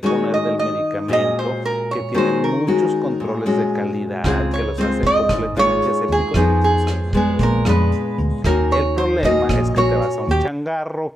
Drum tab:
HH |--------|--------|xxxxxxxx|xxxxxxxx|
SD |--------|--------|r---r---|r-r--r--|
BD |--------|--------|o--oo---|o--oo---|

HH |xxxxxxxx|
SD |r---r---|
BD |o--oo---|